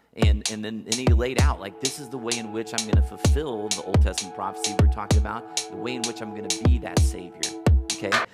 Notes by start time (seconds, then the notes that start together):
0.22 E4, kick
0.43 A4, open hi-hat
0.49 F#5
0.64 G#5
0.92 open hi-hat
1.07 kick
1.38 kick, open hi-hat
1.85 open hi-hat
2.32 open hi-hat
2.78 open hi-hat
2.93 kick
3.25 kick, open hi-hat
3.71 open hi-hat
3.94 kick
4.18 open hi-hat
4.64 open hi-hat
4.79 kick
5.11 kick, open hi-hat
5.57 open hi-hat
6.04 open hi-hat
6.50 open hi-hat
6.65 kick
6.97 kick, open hi-hat
7.43 open hi-hat
7.66 kick
7.90 B4, open hi-hat
8.08 A5
8.13 clap